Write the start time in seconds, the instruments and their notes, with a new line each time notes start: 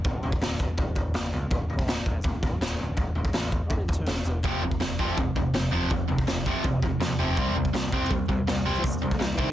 0.04 picked electric bass D1, kick, floor tom
0.23 picked electric bass D1, floor tom
0.32 kick
0.41 picked electric bass D1, snare, floor tom
0.60 kick, floor tom
0.78 picked electric bass D1, kick, floor tom
0.95 picked electric bass D1, kick, floor tom
1.14 picked electric bass F#1, snare, floor tom
1.33 picked electric bass C#2, floor tom
1.51 picked electric bass D1, kick, floor tom
1.69 picked electric bass D1, floor tom
1.79 kick
1.87 picked electric bass D1, snare, floor tom
2.06 picked electric bass D1, kick, floor tom
2.24 picked electric bass D1, kick, floor tom
2.43 picked electric bass D1, kick, floor tom
2.61 picked electric bass D1, snare, floor tom
2.79 picked electric bass D1, floor tom
2.97 picked electric bass D1, kick, floor tom
3.15 picked electric bass D1, floor tom
3.25 kick
3.33 picked electric bass A1, snare, floor tom
3.51 kick, floor tom
3.70 picked electric bass G1, kick, floor tom
3.88 picked electric bass D1, kick, floor tom
4.07 picked electric bass E1, snare, floor tom
4.25 picked electric bass E1, floor tom
4.43 picked electric bass F1, overdriven electric guitar F2 C3 F3, kick, floor tom
4.62 picked electric bass F1, overdriven electric guitar F2 C3, floor tom
4.71 kick
4.80 picked electric bass F1, overdriven electric guitar F2 C3, snare, floor tom
4.99 picked electric bass F1, overdriven electric guitar F2 C3 F3, kick, floor tom
5.17 picked electric bass F1, overdriven electric guitar F2 C3, kick, floor tom
5.36 picked electric bass F1, overdriven electric guitar F2 C3, kick, floor tom
5.54 picked electric bass F1, overdriven electric guitar F2 C3, snare, floor tom
5.71 picked electric bass F1, overdriven electric guitar F2 C3 F3, floor tom
5.90 picked electric bass F1, overdriven electric guitar F2 C3, kick, floor tom
6.08 picked electric bass F1, overdriven electric guitar F2 C3, floor tom
6.18 kick
6.27 picked electric bass F1, overdriven electric guitar F2 C3, snare, floor tom
6.46 overdriven electric guitar F2 C3 F3, kick, floor tom
6.64 picked electric bass F1, overdriven electric guitar F2 C3, kick, floor tom
6.82 picked electric bass F1, overdriven electric guitar F2 C3, kick, floor tom
7.00 picked electric bass F2, overdriven electric guitar F2 C3, snare, floor tom
7.19 picked electric bass F1, overdriven electric guitar F2 C3 F3, floor tom
7.37 picked electric bass C2, overdriven electric guitar C3 G3 C4, kick, floor tom
7.55 picked electric bass C2, overdriven electric guitar C3 G3, floor tom
7.65 kick
7.73 picked electric bass C2, overdriven electric guitar C3 G3, snare, floor tom
7.92 picked electric bass C2, overdriven electric guitar C3 G3 C4, kick, floor tom
8.11 picked electric bass C2, overdriven electric guitar C3 G3, kick, floor tom
8.29 picked electric bass C2, overdriven electric guitar C3 G3, kick, floor tom
8.47 picked electric bass C2, overdriven electric guitar C3 G3, snare, floor tom
8.66 picked electric bass C2, overdriven electric guitar C3 G3 C4, floor tom
8.83 picked electric bass C2, overdriven electric guitar C3 G3, kick, floor tom
9.02 picked electric bass C2, overdriven electric guitar C3 G3, floor tom
9.11 kick
9.19 picked electric bass C2, overdriven electric guitar C3 G3, snare, floor tom
9.38 overdriven electric guitar C3 G3 C4, kick, floor tom